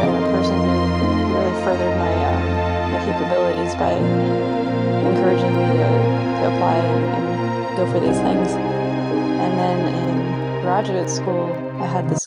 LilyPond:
<<
  \new Staff \with { instrumentName = "Violin section" } { \time 4/4 \key aes \lydian \tempo 4 = 60 c'''4. bes''8 a''2 | f''4 g''4 aes''4 bes''4 | aes''2. r4 | }
  \new Staff \with { instrumentName = "Violin section" } { \time 4/4 \key aes \lydian << { ees''1 | c''1 | c''4 aes'4 bes'4 c''4 | } \\ { bes'4 a'2. | bes'1 | aes'4 r2. | } >> }
  \new Staff \with { instrumentName = "Harp" } { \time 4/4 \key aes \lydian <f c' ees' c''>1 | <bes, c' f' bes'>1 | <c c' ees' aes'>1 | }
  \new Staff \with { instrumentName = "Viola section" } { \time 4/4 \key aes \lydian <c' f'>1 | <c' f'>1 | <c' ees'>1 | }
  \new Staff \with { instrumentName = "Felt piano" } { \time 4/4 \key aes \lydian f,4 <a c' ees'>2. | bes,,4 <c' f' bes'>2. | c,4 <c' ees' aes'>2. | }
  \new Staff \with { instrumentName = "Cello section" } { \clef bass \time 4/4 \key aes \lydian f,1 | bes,1 | c1 | }
>>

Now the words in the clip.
and a person who who really furthered my um my capabilities by encouraging me to to apply and, and go for these things. And then in graduate school, I had this